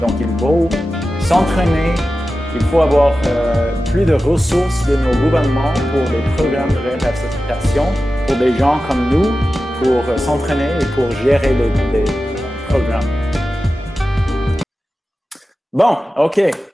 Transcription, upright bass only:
0.08 0.68 D2 loud
0.71 1.20 F2 medium
1.22 muted upright bass stroke soft
1.35 1.95 G1 loud
1.98 2.58 C#2 medium
2.61 3.20 C2 loud
3.24 3.84 G1 loud
3.87 4.47 A1 loud
4.49 5.10 A#1 loud
5.13 5.73 A1 loud
5.76 6.36 D#2 loud
6.38 6.69 D2 loud
6.69 7.00 D#2 medium
7.01 7.62 G#1 loud
7.64 8.25 G1 medium
8.28 8.88 D2 medium
8.91 9.51 C2 loud
9.54 10.15 D2 medium
10.17 10.78 D2 medium
10.81 11.41 G#1 medium
11.44 12.04 G1 loud
12.07 12.67 C#2 medium
12.70 13.30 C2 loud
13.33 13.94 G1 medium
13.97 14.57 G1 medium
14.60 14.63 F#1 medium

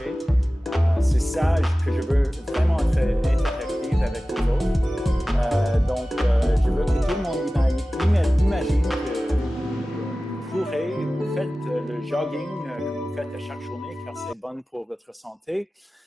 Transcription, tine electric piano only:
0.06 0.21 D4 medium
0.06 0.21 E4 medium
0.06 0.21 G4 medium
0.06 0.21 B4 loud
0.66 0.75 D4 medium
0.66 0.75 E4 medium
0.66 0.75 G4 medium
0.66 0.75 B4 loud
0.97 1.18 D4 medium
0.97 1.17 E4 medium
0.97 1.17 G4 medium
0.97 1.17 D5 medium
1.19 1.32 D4 medium
1.19 1.32 E4 medium
1.19 1.32 G4 medium
1.19 1.32 A4 medium
1.34 1.41 D4 medium
1.34 1.41 E4 medium
1.34 1.41 G4 medium
1.34 1.41 B4 medium
1.42 1.57 D4 medium
1.42 1.57 E4 medium
1.42 1.57 G4 medium
1.42 1.57 B4 medium
1.88 2.03 D4 medium
1.88 2.03 E4 medium
1.88 2.03 G4 medium
1.88 2.03 B4 loud
2.48 2.56 E4 medium
2.48 2.56 G4 medium
2.48 2.56 B4 medium
2.48 2.56 C5 loud
2.79 2.99 E4 medium
2.79 2.99 G4 medium
2.79 2.99 B4 medium
2.79 2.99 C5 medium
3.01 3.14 E4 medium
3.01 3.14 G4 medium
3.01 3.14 B4 medium
3.01 3.14 C5 medium
3.16 3.23 E4 medium
3.16 3.23 G4 medium
3.16 3.23 B4 medium
3.16 3.23 C5 medium
3.24 3.39 E4 medium
3.24 3.39 G4 medium
3.24 3.39 B4 medium
3.24 3.39 C5 medium
3.69 3.84 E4 medium
3.69 3.84 F#4 medium
3.69 3.84 A4 medium
3.69 3.84 C5 loud
4.29 4.38 E4 medium
4.29 4.38 F#4 medium
4.29 4.38 A4 medium
4.29 4.38 C5 loud
4.60 4.81 E4 medium
4.60 4.81 F#4 medium
4.60 4.81 A4 medium
4.60 4.81 E5 medium
4.83 4.95 E4 medium
4.83 4.95 F#4 medium
4.83 4.95 A4 medium
4.83 4.95 B4 medium
4.97 5.05 E4 medium
4.97 5.05 F#4 medium
4.97 5.05 A4 medium
4.97 5.05 C5 medium
5.06 5.21 E4 medium
5.06 5.21 F#4 medium
5.06 5.21 A4 medium
5.06 5.21 C5 medium
5.51 5.66 D4 medium
5.51 5.66 F#4 medium
5.51 5.66 A4 medium
5.51 5.66 B4 loud
6.11 6.20 D4 medium
6.11 6.20 F#4 medium
6.11 6.20 A4 medium
6.11 6.20 B4 loud
6.42 6.63 D4 medium
6.42 6.63 F#4 medium
6.42 6.63 A4 medium
6.42 6.63 E5 medium
6.65 6.77 D4 medium
6.65 6.77 F#4 medium
6.65 6.77 A4 medium
6.65 6.77 B4 medium
6.79 6.86 D4 medium
6.79 6.86 F#4 medium
6.79 6.86 A4 medium
6.79 6.86 B4 medium
6.88 7.02 D4 medium
6.88 7.02 F#4 medium
6.88 7.02 A4 medium
6.88 7.02 B4 medium
7.33 7.48 D4 medium
7.33 7.48 E4 medium
7.33 7.48 G4 medium
7.33 7.48 B4 loud
7.93 8.02 D4 medium
7.93 8.02 E4 medium
7.93 8.02 G4 medium
7.93 8.02 B4 loud
8.24 8.45 D4 medium
8.24 8.45 E4 medium
8.24 8.45 G4 medium
8.24 8.45 D5 medium
8.47 8.59 D4 medium
8.47 8.59 E4 medium
8.47 8.59 G4 medium
8.47 8.59 A4 medium
8.61 8.68 D4 medium
8.61 8.68 E4 medium
8.61 8.68 G4 medium
8.61 8.68 B4 medium
8.69 8.82 D4 medium
8.69 8.82 E4 medium
8.69 8.82 G4 medium
8.69 8.82 B4 medium
8.84 9.02 D4 loud
8.84 9.02 E4 medium
8.84 9.02 G4 loud
8.84 9.02 B4 loud
9.06 9.37 D4 medium
9.06 9.37 E4 medium
9.06 9.37 G4 medium
9.06 9.37 C5 loud
9.38 10.95 A2 medium
9.38 10.95 B3 medium
9.38 10.95 C4 medium
9.38 10.95 E4 medium
9.38 10.95 G4 medium
10.97 12.77 D3 medium
10.97 12.77 C4 medium
10.97 12.77 E4 medium
10.97 12.77 F#4 medium
10.97 12.77 A4 medium
12.79 14.33 G2 medium
12.79 14.33 B3 medium
12.79 14.33 D4 medium
12.79 14.33 F#4 medium
12.79 14.33 A4 medium

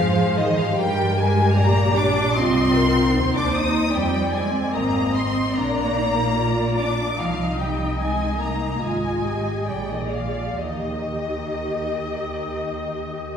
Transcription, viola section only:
0.00 0.74 G#4 medium
0.00 0.76 C5 medium
0.78 2.35 G4 medium
0.78 1.54 A#4 medium
1.56 2.35 D5 medium
2.37 3.16 F4 medium
2.37 2.76 D#5 medium
2.75 3.15 A#4 medium
3.16 3.92 D#4 medium
3.16 3.94 C5 medium
3.94 5.55 C4 medium
3.94 4.72 D5 medium
4.74 5.54 D#5 soft
5.55 5.96 D4 medium
5.55 6.36 D5 soft
5.96 6.37 D#4 medium
6.37 7.19 F4 soft
6.37 7.17 D5 soft
7.18 8.77 D#4 soft
7.18 8.77 D#5 soft
8.82 9.24 F4 soft
8.82 9.66 D#5 soft
9.25 9.68 G4 soft
9.67 10.61 G#4 soft
9.67 10.62 D5 soft
10.62 13.37 G4 soft
10.62 13.37 D#5 soft

